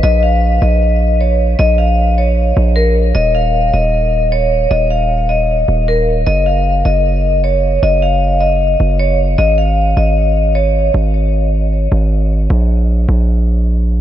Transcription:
<<
  \new Staff \with { instrumentName = "Vibraphone" } { \time 4/4 \key aes \mixolydian \tempo 4 = 154 ees''8 f''4 ees''4. des''4 | ees''8 f''4 des''4. bes'8 r8 | ees''8 f''4 ees''4. des''4 | ees''8 f''4 ees''4. bes'8 r8 |
ees''8 f''4 ees''4. des''4 | ees''8 f''4 ees''4. des''8 r8 | ees''8 f''4 ees''4. des''4 | r1 |
r1 | }
  \new Staff \with { instrumentName = "808-style bass" } { \clef bass \time 4/4 \key aes \mixolydian bes,,4. bes,,2~ bes,,8 | bes,,2~ bes,,8 bes,,4. | ees,,4. ees,,2~ ees,,8 | ees,,2~ ees,,8 ees,,4. |
ges,,4. ges,,2~ ges,,8 | ges,,2~ ges,,8 ges,,4. | aes,,4. aes,,2~ aes,,8 | aes,,2~ aes,,8 aes,,4. |
bes,,4. bes,,2~ bes,,8 | }
>>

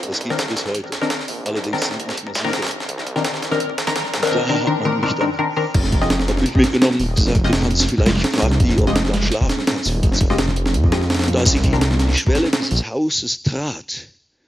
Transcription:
<<
  \new Staff \with { instrumentName = "Synth stab" } { \time 4/4 \key f \dorian \tempo 4 = 168 r8. <ees c' d' bes'>16 r4. r16 <ees c' d' bes'>16 r4 | r8. <ees c' d' bes'>16 r4. r16 <ees c' d' bes'>16 r4 | r8. <ees c' d' bes'>16 r8. <ees c' d' bes'>16 r8. <ees c' d' bes'>16 r8. <ees c' d' bes'>16 | <ees c' d' bes'>16 r16 <ees c' d' bes'>16 r16 <ees c' d' bes'>16 r16 <ees c' d' bes'>16 r16 <ees c' d' bes'>16 r16 <ees c' d' bes'>16 r16 <ees c' d' bes'>16 r16 <ees c' d' bes'>16 r16 |
r8. <aes f' g' ees''>16 r2. | r8. <aes f' g' ees''>16 r2. | r8. <aes f' g' ees''>16 r2. | r8. <aes f' g' ees''>16 r4. <aes f' g' ees''>16 r4 r16 |
r8. <ees c' d' bes'>16 r2. | }
  \new Staff \with { instrumentName = "Detuned saw bass" } { \clef bass \time 4/4 \key f \dorian c,2 r4. bes,,8 | c,2 r8 c,16 c,16 r8 g,,8 | c,2 r4. bes,,8 | r1 |
f,,2 r4. ees,,8 | f,,2 r8 f,,16 f,,16 r8 c,8 | f,,2 r4. ees,,8 | f,,2 f,2 |
c,2 r4. bes,,8 | }
  \new DrumStaff \with { instrumentName = "Drums" } \drummode { \time 4/4 <hh bd>16 sn16 <hh bd>16 sn16 <hh sn>16 sn16 <hh sn>16 sn16 hh16 bd16 <hh sn>16 sn16 <hh sn>16 sn16 hho8 | <hh bd>16 sn16 <hh bd>16 sn16 <hh sn>16 sn16 hh16 sn16 hh16 bd16 <hh sn>16 sn16 <hh sn>16 <hh sn>32 <hh sn>32 hh16 sn16 | <hh bd>16 sn16 <hh bd>16 sn16 <hh sn>16 sn16 <hh sn>16 sn16 hh16 bd16 <hh sn>16 <hh sn>16 <hh sn>16 sn16 <hh sn>16 <hh sn>32 <hh sn>32 | r4 r4 r4 r4 |
<cymc hh bd>16 sn16 <hh bd>16 sn16 <hh sn>16 sn16 <hh sn>16 sn16 hh16 bd16 <hh sn>16 sn16 <hh sn>16 sn16 hho8 | <hh bd>16 sn16 <hh bd>16 sn16 <hh sn>16 sn16 hh16 sn16 hh16 bd16 <hh sn>16 sn16 <hh sn>16 <hh sn>32 <hh sn>32 hh16 sn16 | <hh bd>16 sn16 <hh bd>16 sn16 <hh sn>16 sn16 <hh sn>16 sn16 hh16 bd16 <hh sn>16 sn16 <hh sn>16 sn16 hho8 | <hh bd>16 sn16 <hh bd>16 sn16 <hh sn>16 sn16 hh16 sn16 hh16 bd16 <hh sn>16 sn16 <hh sn>32 <hh sn>32 <hh sn>32 <hh sn>32 hh16 sn16 |
<hh bd>16 sn16 <hh bd>16 sn16 <hh sn>16 sn16 <hh sn>16 sn16 hh16 bd16 <hh sn>16 sn16 <hh sn>16 sn16 hho8 | }
>>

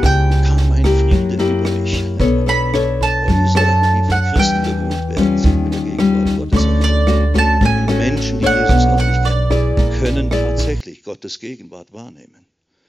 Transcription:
<<
  \new Staff \with { instrumentName = "Mandolin" } { \time 4/4 \key b \dorian \tempo 4 = 111 g''2 r2 | r8 b''4 a''4 a''4 fis''8 | g''2 r2 | d''8 d''4 a''8 gis''4 r8 fis''8~ |
fis''8 fis''8 d''2 r4 | }
  \new Staff \with { instrumentName = "Nylon-string guitar" } { \time 4/4 \key b \dorian << { <b e' g'>4. <bes e' g'>4 <ais e' g'>4. | <d' a' cis''>8 <d' a' cis''>8 <d' a' cis''>4. <d' a' cis''>4. | <g d'>4 r8 <g cis' f'>4. <g cis' eis'>8 r8 | <a cis' fis'>4 <a cis' fis'>8 <a cis' fis'>8 <a cis' fis'>8 <a cis' fis'>4 <d' a' cis''>8~ |
<d' a' cis''>4. <e' gis' d''>4. <e' aes' d''>8 r8 | } \\ { cis2 fis2 | b2 fis2 | e2 dis2 | d2 a,2 |
b2 bes2 | } >> }
  \new Staff \with { instrumentName = "Upright bass" } { \clef bass \time 4/4 \key b \dorian cis,2 fis,2 | b,,2 fis,2 | e,2 dis,2 | d,2 a,,2 |
b,,2 bes,,2 | }
  \new DrumStaff \with { instrumentName = "Drums" } \drummode { \time 4/4 <bd ss sn>8 sn8 sn8 <bd ss sn>8 <bd sn>8 sn8 <ss sn>8 <bd sn>8 | <bd sn>8 sn8 <ss sn>8 <bd sn>8 <bd sn>8 <ss sn>8 sn8 <bd sn>8 | <bd ss sn>8 sn8 sn8 <bd ss sn>8 <bd sn>8 sn8 <ss sn>8 <bd sn>8 | <bd sn>8 sn8 <ss sn>8 <bd sn>8 <bd sn>8 <ss sn>8 sn8 <bd sn>8 |
<bd ss sn>8 sn8 sn8 <bd ss sn>8 <bd sn>8 sn8 <ss sn>8 <bd sn>8 | }
>>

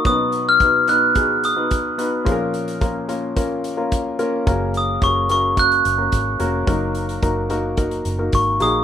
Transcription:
<<
  \new Staff \with { instrumentName = "Glockenspiel" } { \time 4/4 \key fis \major \tempo 4 = 109 dis'''8. eis'''8. fis'''4 dis'''4 r8 | r1 | r8 dis'''8 cis'''8 cis'''8 fis'''4. r8 | r2. cis'''8 dis'''8 | }
  \new Staff \with { instrumentName = "Grand piano" } { \time 4/4 \key fis \major <b cis' dis' fis' b'>4 <b dis' fis' b'>8 <b dis' fis' b'>8 <b dis' fis' gis'>8. <b dis' fis' b'>8. <b dis' fis' b'>8 | <ais cis' eis' gis' ais'>4 <ais cis' eis' ais'>8 <ais cis' eis' ais'>8 <ais cis' eis' ais'>8. <ais cis' eis' ais'>8. <ais cis' eis' ais'>8 | <ais cis' fis' ais'>4 <ais cis' fis' gis'>8 <ais cis' fis' ais'>8 <ais cis' fis' cis''>8. <ais cis' fis' ais'>8. <ais cis' fis' ais'>8 | <ais dis' fis' ais'>4 <ais dis' fis' ais'>8 <ais dis' fis' ais'>8 <ais dis' fis' ais'>8. <ais dis' fis' ais'>8. <ais dis' fis' gis'>8 | }
  \new Staff \with { instrumentName = "Grand piano" } { \clef bass \time 4/4 \key fis \major <b, fis>4. r2 r8 | <ais, eis>4. r2 r8 | cis4. r2 r8 | fis4. r2 r8 | }
  \new Staff \with { instrumentName = "Fingered electric bass" } { \clef bass \time 4/4 \key fis \major r1 | r1 | fis,,4 fis,,4. fis,,8 gis,,8 eis,,8 | fis,,4 fis,,4. fis,,8 gis,,8 ais,,8 | }
  \new DrumStaff \with { instrumentName = "Drums" } \drummode { \time 4/4 <hh bd>8 hh8 <hh bd>8 hh8 <hh bd>8 hh8 <hh bd>8 hh8 | <hh bd>8 hh16 hh16 <hh bd>8 hh8 <hh bd>8 hh8 <hh bd>8 hh8 | <hh bd>8 hh8 <hh bd>8 hh8 <hh bd>16 hh16 hh8 <hh bd>8 hh8 | <hh bd>8 hh16 hh16 <hh bd>8 hh8 <hh bd>16 hh16 hh8 <hh bd>8 hh8 | }
>>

